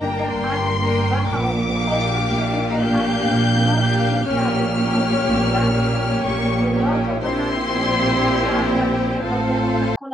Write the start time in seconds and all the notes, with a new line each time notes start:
Already playing: G1 G2 A#3 D4 A#4 G5 A#5
0.31 G1 G2 C6
0.79 A#3 D4 A#4 G5
1.26 A#1 A#2 D6
1.76 A#3 D4 G4 F5
2.28 A#1 A#2
2.79 A#3 D4 G4 F5 G6
3.30 A#1 A#2
3.77 A#3 D4 G4 F5
4.26 A#1 A#2 A#3 C#4 G4 C#5 F6
4.75 A#3 C#4 G4 C#5
5.26 A#1 A#2
5.75 A#3 C#4 G4 C#5
6.23 A#1 A#2 C#6
6.72 A#3 C#4 G4 C#5
7.22 A#1 A#2 C4 E4 G4 C5 C6
8.72 G5
9.23 A1 A2 C4 F4 A4 C5 F5